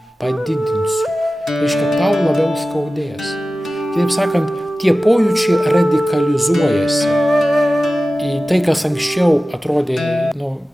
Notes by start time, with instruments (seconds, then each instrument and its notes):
0.22 xiao G4
0.37 xiao B4
0.46 xiao A4
1.05 xiao E5
1.41 xiao E5
1.47 guzheng D3, xiao D5
1.71 guzheng A3
1.92 guzheng D4
2.13 guzheng E4
2.34 guzheng A4
3.19 guzheng G3, xiao G4
3.65 guzheng D4
4.95 xiao A4
6.54 guzheng D3
6.59 xiao D5
7.00 guzheng A3
7.41 guzheng D4
7.83 guzheng E4
8.89 xiao G4
9.97 guzheng E3, xiao E5